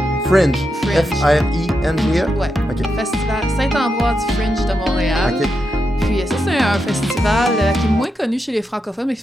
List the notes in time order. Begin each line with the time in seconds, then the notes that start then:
Already playing: C2 A#3 C4 C#4 F4 G#4
0.25 C#2 G#3 C#4 D#4 F4
0.54 G#3 C#4 D#4 F4 A#4
0.83 C#2 G#3 C#4 D#4 F4, snare
1.11 C#2 G#3 C#4 D#4 F4 G#4
1.40 G#3 C#4 D#4 F4, kick
1.69 C#2 G#3 C#4 D#4 F4, kick
1.98 C#2 G#3 C#4 D#4 F4, snare
2.27 G1 G#3 C#4 D#4 G#4
2.56 G#1 G#3 A#3 D#4 G#4, kick
2.84 G#3 A#3 D#4 G4 G#4
3.13 G#1 G#3 A#3 D#4 G#4, snare
3.42 G#1 G#3 A#3 D#4 G#4 A#4
3.71 G#3 A#3 D#4 G#4
4.00 G#1 G#3 A#3 D#4 G#4, kick
4.29 G#1 G#3 A#3 D#4 F4 G#4, snare
4.58 G1 G#3 A#3 D#4 G#4
4.86 F1 G#3 C4 D#4 F4
5.15 G#3 C4 D#4 F4 G4
5.44 F1 G#3 C4 D#4 F4 G#4, snare
5.73 F1 G#3 C4 D#4 F4
6.02 G#3 C4 D#4 F4, kick, snare
6.31 F1 G#3 C4 D#4 G4, snare
6.59 F1 G#3 C4 D#4 F4, snare
6.74 snare
6.88 C#2 G#3 C4 D#4 F4, snare
7.03 snare
7.10 C5
7.17 D#2 D#3 G3 A#3 D#4 G4 A#4, kick, closed hi-hat, crash
7.46 G3 A#3 D#4 G4, closed hi-hat
7.60 D#2
7.75 D#2 G3 A#3 D#4 G4, snare, closed hi-hat